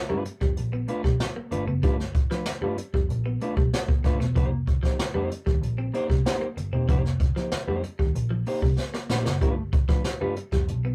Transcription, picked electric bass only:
0.10 0.23 G2 loud
0.41 0.55 F2 medium
0.57 0.84 A#1 medium
1.04 1.18 B1 medium
1.51 1.65 G1 medium
1.67 1.83 F#1 medium
1.83 2.24 G1 loud
2.46 muted picked electric bass stroke soft
2.61 2.75 G2 medium
2.94 3.07 F2 medium
3.09 3.36 A#1 medium
3.57 3.70 B1 medium
4.04 4.18 G1 medium
4.19 4.36 E1 loud
4.36 4.76 F1 loud
4.99 muted picked electric bass stroke soft
5.14 5.28 F2 loud
5.47 5.60 D#2 medium
5.62 5.89 A#1 medium
6.09 6.23 C2 medium
6.57 6.70 G1 medium
6.73 6.86 E1 loud
6.89 7.29 F1 loud
7.52 muted picked electric bass stroke soft
7.68 7.81 F2 loud
7.99 8.13 D#2 medium
8.15 8.42 A#1 medium
8.62 8.76 C2 medium
9.10 9.23 A#1 medium
9.26 9.41 F#1 medium
9.41 9.82 G1 medium
10.05 muted picked electric bass stroke soft
10.21 10.34 G2 medium
10.52 10.69 F2 medium
10.68 10.95 B1 medium

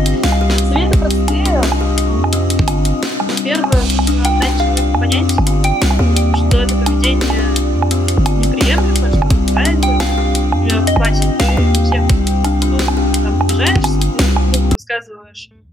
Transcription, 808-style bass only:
0.00 0.14 G1 loud
0.24 0.92 C2 medium
0.93 2.17 C2 loud
2.15 2.58 F2 medium
2.59 2.93 G1 loud
3.72 4.96 C2 loud
4.95 5.37 F2 loud
5.38 5.72 G1 loud
5.82 5.99 C2 medium
5.99 6.50 D#2 loud
6.51 7.75 C2 medium
7.74 8.16 F2 loud
8.17 8.51 G1 loud
8.61 9.13 C2 medium
9.13 9.29 G1 medium
9.31 10.54 C2 loud
10.53 10.95 F2 loud
10.96 11.30 G1 loud
11.40 11.57 C2 medium
11.57 12.09 D#2 loud
12.10 13.33 C2 loud
13.32 13.74 F2 loud
13.76 14.09 G1 loud
14.19 14.71 C2 medium
14.71 14.75 G1 medium

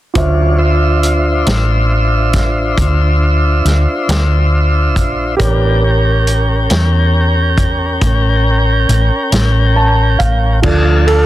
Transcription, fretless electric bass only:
0.16 1.43 D2 medium
1.47 2.74 A1 medium
2.78 3.61 D2 medium
3.65 3.85 D2 medium
4.08 4.96 D2 medium
4.96 5.36 A#1 medium
5.40 6.67 A1 medium
6.71 7.98 E2 medium
8.02 8.85 A1 medium
8.89 9.09 A1 medium
9.32 10.16 A1 medium
10.20 10.60 A1 medium
10.64 11.26 D2 medium

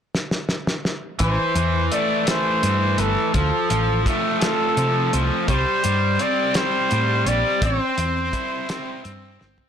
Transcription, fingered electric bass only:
1.20 1.36 A1 medium
1.56 1.88 E2 medium
2.63 2.96 G2 medium
2.98 3.15 G1 medium
3.34 3.51 D2 medium
3.71 4.03 A1 medium
4.77 5.10 C3 medium
5.14 5.30 C2 loud
5.48 5.65 C2 medium
5.85 6.17 G2 medium
6.92 7.24 A2 medium
7.26 7.42 A#1 loud
7.62 7.78 A1 loud
7.98 8.30 E2 medium
9.05 9.37 G2 medium
9.42 9.57 G1 medium

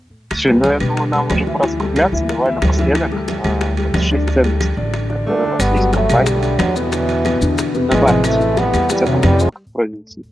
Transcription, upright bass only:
0.31 0.77 D2 medium
0.80 1.26 B2 medium
1.30 2.07 D2 medium
2.12 2.58 D2 medium
2.62 3.39 D2 medium
3.44 3.91 D2 medium
3.94 4.71 D2 medium
4.77 5.23 A1 medium
5.59 6.06 G1 medium
6.09 6.55 B1 medium
6.59 7.36 E2 medium
7.41 7.87 E2 medium
7.91 8.68 A1 medium
8.73 9.20 E2 medium
9.23 9.49 F2 medium

